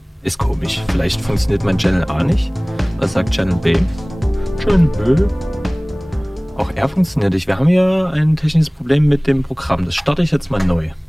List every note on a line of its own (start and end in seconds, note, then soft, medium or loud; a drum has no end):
0.41 0.50 A1 loud
0.41 4.18 E3 medium
0.41 7.99 A3 medium
0.41 4.18 C4 medium
0.41 kick loud
0.41 closed hi-hat medium
0.53 closed hi-hat soft
0.65 0.74 A2 medium
0.65 closed hi-hat medium
0.77 0.86 A2 medium
0.77 closed hi-hat medium
0.89 1.07 A1 loud
0.89 kick loud
0.89 snare loud
0.89 closed hi-hat medium
1.13 1.22 A2 medium
1.13 closed hi-hat medium
1.24 1.34 A2 medium
1.24 closed hi-hat medium
1.36 1.55 A1 medium
1.36 kick loud
1.36 closed hi-hat medium
1.48 closed hi-hat soft
1.60 1.69 A2 medium
1.60 closed hi-hat medium
1.72 1.81 A2 medium
1.72 closed hi-hat medium
1.84 1.93 A1 medium
1.84 kick loud
1.84 snare loud
1.84 closed hi-hat medium
2.08 2.17 A2 loud
2.08 closed hi-hat medium
2.20 2.29 A2 medium
2.20 closed hi-hat medium
2.32 2.41 A1 loud
2.32 kick loud
2.32 closed hi-hat medium
2.44 closed hi-hat soft
2.55 2.65 A2 medium
2.55 closed hi-hat medium
2.67 2.77 A2 medium
2.67 closed hi-hat medium
2.79 2.98 A1 loud
2.79 kick loud
2.79 snare loud
2.79 closed hi-hat medium
2.91 closed hi-hat soft
3.03 3.12 A2 medium
3.03 snare medium
3.03 closed hi-hat medium
3.15 3.24 A2 medium
3.15 closed hi-hat medium
3.27 3.45 A1 medium
3.27 kick loud
3.27 closed hi-hat medium
3.39 closed hi-hat soft
3.51 3.60 A2 medium
3.51 closed hi-hat medium
3.63 3.72 A2 loud
3.63 closed hi-hat medium
3.74 3.93 A1 loud
3.74 kick loud
3.74 snare loud
3.74 closed hi-hat medium
3.98 4.07 A2 medium
3.98 closed hi-hat medium
4.10 4.19 A2 medium
4.10 closed hi-hat medium
4.22 4.31 D2 medium
4.22 7.99 F3 medium
4.22 7.99 D4 medium
4.22 4.67 G4 loud
4.22 kick loud
4.22 closed hi-hat medium
4.34 closed hi-hat soft
4.46 4.55 D1 medium
4.46 closed hi-hat medium
4.58 4.67 D1 medium
4.58 closed hi-hat soft
4.70 4.88 D2 loud
4.70 4.95 A4 loud
4.70 kick loud
4.70 snare loud
4.70 closed hi-hat medium
4.94 5.03 D1 medium
4.94 5.19 C5 loud
4.94 closed hi-hat medium
5.05 5.15 D1 medium
5.05 closed hi-hat medium
5.17 5.36 D2 medium
5.17 5.67 B4 loud
5.17 kick loud
5.17 closed hi-hat medium
5.29 closed hi-hat soft
5.41 5.50 D1 medium
5.41 closed hi-hat medium
5.53 5.62 D1 medium
5.53 closed hi-hat soft
5.65 5.74 D2 medium
5.65 6.12 A4 loud
5.65 kick loud
5.65 snare loud
5.65 closed hi-hat medium
5.89 5.98 D1 loud
5.89 closed hi-hat medium
6.01 6.10 D1 medium
6.01 closed hi-hat medium
6.12 6.22 D2 medium
6.12 6.37 G4 loud
6.12 kick loud
6.12 closed hi-hat medium
6.25 closed hi-hat soft
6.36 6.46 D1 medium
6.36 7.31 A4 medium
6.36 closed hi-hat medium
6.48 6.57 D1 medium
6.48 closed hi-hat soft
6.60 6.79 D2 loud
6.60 kick loud
6.60 snare loud
6.60 closed hi-hat medium
6.72 closed hi-hat soft
6.84 6.93 D1 medium
6.84 snare medium
6.84 closed hi-hat medium
6.96 7.05 D1 medium
6.96 closed hi-hat soft
7.08 7.26 D2 medium
7.08 kick loud
7.08 closed hi-hat medium
7.20 closed hi-hat soft
7.32 7.41 D1 loud
7.32 closed hi-hat medium
7.44 7.53 D1 medium
7.44 closed hi-hat soft
7.55 7.65 D2 medium
7.55 kick loud
7.55 snare loud
7.55 closed hi-hat medium
7.79 7.88 D1 loud
7.79 closed hi-hat medium
7.91 8.00 D1 medium
7.91 closed hi-hat soft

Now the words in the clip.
Ist komisch. Vielleicht funktioniert mein Channel A nicht. Was sagt Channel B? Channel B. Auch er funktioniert nicht. Wir haben hier ein technisches Problem mit dem Programm. Das starte ich jetzt mal neu.